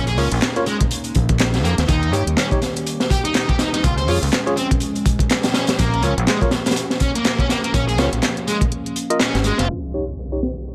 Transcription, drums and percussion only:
0.07 closed hi-hat
0.18 open hi-hat
0.32 closed hi-hat
0.42 snare, clap, closed hi-hat
0.56 closed hi-hat
0.66 closed hi-hat
0.81 kick, closed hi-hat
0.91 closed hi-hat
1.04 closed hi-hat
1.15 kick, closed hi-hat
1.29 kick, closed hi-hat
1.39 snare, clap, closed hi-hat
1.54 snare, closed hi-hat
1.65 closed hi-hat
1.78 snare, closed hi-hat
1.88 kick, closed hi-hat
2.03 closed hi-hat
2.13 closed hi-hat
2.27 closed hi-hat
2.37 snare, clap, closed hi-hat
2.51 kick, closed hi-hat
2.62 snare, closed hi-hat
2.76 closed hi-hat
2.86 closed hi-hat
3.00 snare, closed hi-hat
3.10 kick, closed hi-hat
3.25 closed hi-hat
3.34 snare, clap, closed hi-hat
3.49 kick, closed hi-hat
3.59 snare, closed hi-hat
3.73 snare, closed hi-hat
3.84 kick, closed hi-hat
3.98 closed hi-hat
4.08 open hi-hat
4.23 closed hi-hat
4.32 snare, clap, closed hi-hat
4.47 closed hi-hat
4.57 closed hi-hat
4.71 kick, closed hi-hat
4.80 closed hi-hat
4.95 closed hi-hat
5.06 kick, closed hi-hat
5.19 kick, closed hi-hat
5.30 snare, clap, closed hi-hat
5.43 snare, closed hi-hat
5.54 snare, closed hi-hat
5.67 snare, closed hi-hat
5.69 closed hi-hat
5.79 kick, closed hi-hat
5.94 closed hi-hat
6.03 closed hi-hat
6.18 closed hi-hat
6.27 snare, clap, closed hi-hat
6.41 kick, closed hi-hat
6.51 snare, closed hi-hat
6.66 snare, closed hi-hat
6.71 snare, closed hi-hat
6.76 closed hi-hat
6.90 snare, closed hi-hat
7.00 kick, closed hi-hat
7.15 closed hi-hat
7.25 snare, clap, closed hi-hat
7.39 kick, closed hi-hat
7.49 snare, closed hi-hat
7.64 closed hi-hat
7.74 kick, closed hi-hat
7.89 closed hi-hat
7.98 snare, closed hi-hat
8.13 closed hi-hat
8.22 snare, clap, closed hi-hat
8.37 closed hi-hat
8.48 closed hi-hat
8.61 kick, closed hi-hat
8.72 closed hi-hat
8.86 closed hi-hat
8.96 closed hi-hat
9.10 closed hi-hat
9.20 snare, clap, closed hi-hat
9.34 snare, closed hi-hat
9.44 closed hi-hat
9.58 snare, closed hi-hat
9.69 closed hi-hat
9.93 closed hi-hat
10.18 closed hi-hat
10.42 snare, closed hi-hat
10.56 closed hi-hat
10.67 closed hi-hat

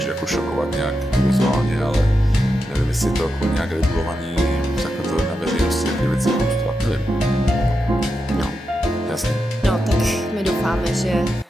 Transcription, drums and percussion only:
0.17 ride
0.31 kick, ride
0.72 kick, ride
1.12 kick, hi-hat pedal, ride
1.40 snare, ride
1.53 kick, ride
1.93 kick, hi-hat pedal, ride
2.34 kick, hi-hat pedal, ride
2.61 ride
2.75 kick, ride
3.15 kick, hi-hat pedal, ride
3.42 ride
3.56 kick, ride
3.83 kick, ride
4.37 kick, hi-hat pedal, ride
4.64 ride
4.78 kick, hi-hat pedal, ride
5.04 ride
5.18 kick, ride
5.45 snare
5.59 kick, hi-hat pedal, ride
5.86 snare, ride
5.99 kick
6.26 snare
6.39 kick, ride
6.80 kick, hi-hat pedal, ride
7.21 kick, hi-hat pedal, ride
7.47 kick, ride
8.02 kick, hi-hat pedal, ride
8.29 ride
8.42 kick, ride
8.83 kick, ride
9.24 kick, hi-hat pedal, ride
9.51 ride
9.64 kick, hi-hat pedal, ride
9.91 kick, ride
10.46 kick, hi-hat pedal, ride
10.86 kick, hi-hat pedal, ride
11.27 kick, ride

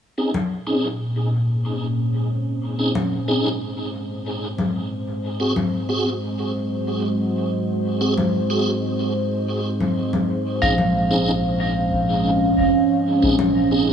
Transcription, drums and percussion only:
0.34 low conga
2.95 low conga
4.58 low conga
5.56 low conga
8.18 low conga
9.80 low conga
10.13 low conga
10.78 low conga
13.39 low conga

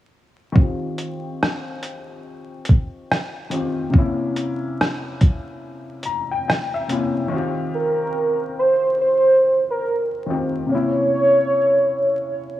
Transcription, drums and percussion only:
0.56 kick
0.98 closed hi-hat
1.43 cross-stick
1.83 closed hi-hat
2.65 closed hi-hat
2.69 kick
3.11 cross-stick
3.51 closed hi-hat
3.94 kick
4.36 closed hi-hat
4.81 cross-stick
5.21 kick, closed hi-hat
6.03 closed hi-hat
6.50 cross-stick
6.89 closed hi-hat

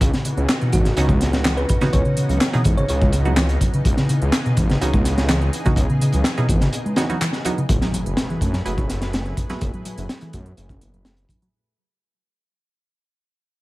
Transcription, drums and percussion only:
0.01 kick, closed hi-hat
0.14 snare, closed hi-hat
0.25 closed hi-hat
0.37 closed hi-hat
0.49 snare, clap, closed hi-hat
0.61 closed hi-hat
0.72 kick, closed hi-hat, high conga
0.85 snare, closed hi-hat
0.97 closed hi-hat
1.09 kick, closed hi-hat, high conga
1.21 snare, closed hi-hat, high conga
1.33 snare, closed hi-hat
1.45 snare, clap, closed hi-hat
1.57 closed hi-hat
1.69 kick, closed hi-hat
1.81 snare, closed hi-hat, high conga
1.93 kick, closed hi-hat
2.05 closed hi-hat
2.17 closed hi-hat
2.29 closed hi-hat, low conga
2.41 snare, clap, closed hi-hat
2.54 closed hi-hat
2.64 kick, closed hi-hat, high conga
2.78 closed hi-hat
2.88 closed hi-hat
3.01 kick, closed hi-hat
3.12 closed hi-hat, high conga
3.25 closed hi-hat, low conga
3.37 snare, clap, closed hi-hat
3.49 closed hi-hat
3.61 kick, closed hi-hat, low conga
3.74 closed hi-hat
3.85 kick, closed hi-hat
3.97 snare, closed hi-hat
4.09 closed hi-hat
4.22 closed hi-hat
4.32 snare, clap, closed hi-hat
4.46 closed hi-hat
4.57 kick, closed hi-hat, high conga
4.70 snare, closed hi-hat
4.81 closed hi-hat
4.93 kick, closed hi-hat, high conga
5.05 snare, closed hi-hat, high conga
5.18 snare, closed hi-hat
5.29 snare, clap, closed hi-hat
5.42 closed hi-hat
5.53 closed hi-hat
5.65 kick, closed hi-hat, high conga
5.76 kick, closed hi-hat
5.90 closed hi-hat
6.01 closed hi-hat
6.12 closed hi-hat, low conga
6.24 snare, clap, closed hi-hat
6.37 closed hi-hat
6.49 kick, closed hi-hat, high conga
6.61 snare, closed hi-hat
6.73 closed hi-hat
6.86 closed hi-hat
6.96 snare, closed hi-hat, high conga
7.09 closed hi-hat, low conga
7.21 clap, closed hi-hat
7.33 snare, closed hi-hat
7.45 closed hi-hat, low conga
7.58 closed hi-hat
7.69 kick, closed hi-hat
7.81 snare, closed hi-hat
7.94 closed hi-hat
8.06 closed hi-hat
8.17 snare, closed hi-hat
8.30 closed hi-hat
8.41 kick, closed hi-hat
8.53 snare, closed hi-hat
8.66 closed hi-hat
8.78 kick, closed hi-hat
8.89 snare, closed hi-hat
9.01 snare, closed hi-hat
9.13 snare, closed hi-hat
9.26 closed hi-hat
9.37 kick, closed hi-hat
9.50 snare, closed hi-hat, high conga
9.61 kick, closed hi-hat
9.74 closed hi-hat
9.85 closed hi-hat
9.98 closed hi-hat, low conga
10.09 snare, closed hi-hat
10.21 closed hi-hat
10.33 kick, closed hi-hat, high conga
10.46 closed hi-hat
10.57 closed hi-hat
10.69 kick, closed hi-hat
10.81 closed hi-hat, high conga
10.94 closed hi-hat, low conga
11.05 snare, closed hi-hat
11.17 closed hi-hat
11.29 kick, closed hi-hat, low conga
11.42 closed hi-hat

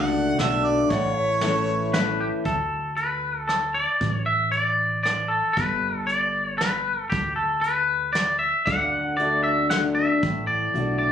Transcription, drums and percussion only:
0.39 snare, closed hi-hat
0.90 kick, closed hi-hat
1.41 snare, closed hi-hat
1.94 snare, closed hi-hat
2.45 kick, closed hi-hat
2.97 closed hi-hat
3.49 cross-stick, closed hi-hat
4.01 kick, closed hi-hat
4.53 closed hi-hat
5.06 cross-stick, closed hi-hat
5.57 kick, closed hi-hat
6.09 closed hi-hat
6.61 snare, closed hi-hat
7.12 kick, closed hi-hat
7.64 closed hi-hat
8.15 snare, closed hi-hat
8.67 kick, closed hi-hat
9.19 closed hi-hat
9.71 snare, closed hi-hat
10.23 kick, closed hi-hat
10.75 closed hi-hat

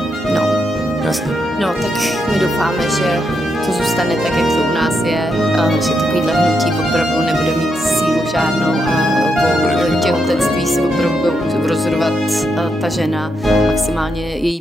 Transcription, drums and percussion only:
0.24 concert bass drum, snare
0.37 snare
0.50 snare
0.75 concert bass drum, snare
1.13 snare
1.26 concert bass drum, snare, crash
1.64 snare
1.76 concert bass drum
2.02 snare
2.28 concert bass drum, snare
2.40 snare
2.53 snare
2.78 concert bass drum, snare
3.16 snare
3.28 concert bass drum, snare, crash
3.67 snare
3.79 concert bass drum
4.30 concert bass drum, snare
4.81 concert bass drum, snare
5.31 concert bass drum, snare, crash
5.70 snare
5.83 concert bass drum
6.08 snare
6.33 concert bass drum, snare
6.45 snare
6.58 snare
6.83 concert bass drum, snare
7.22 snare
7.34 concert bass drum, snare, crash
7.72 snare
7.85 concert bass drum
8.11 snare
8.36 concert bass drum, snare
8.48 snare
8.61 snare
8.86 concert bass drum, snare
9.24 snare
9.37 concert bass drum, snare, crash
9.76 snare
9.88 concert bass drum
10.13 snare
10.39 concert bass drum, snare
10.52 snare
10.65 snare
10.90 concert bass drum, snare
11.29 snare
11.41 concert bass drum, snare, crash
11.79 snare
11.91 concert bass drum
12.42 concert bass drum, snare
12.93 concert bass drum, snare
13.44 concert bass drum, snare, crash

